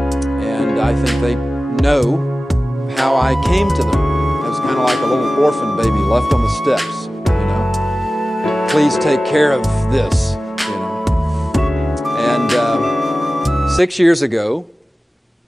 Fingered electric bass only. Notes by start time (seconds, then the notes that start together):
Already playing: C#2
0.83 C#2
2.02 C#3
2.50 B2
3.22 D2
3.46 E2
3.69 D#2
3.93 D2
5.84 C#2
6.31 G#1
7.26 F#1
9.64 G#1
10.12 F#1
11.07 D#2
11.55 D2
13.46 C#2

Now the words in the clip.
and I think they know how I came to them. I was kind of like a little orphan baby left on the steps, you know. Please take care of this, you know. And uh, six years ago,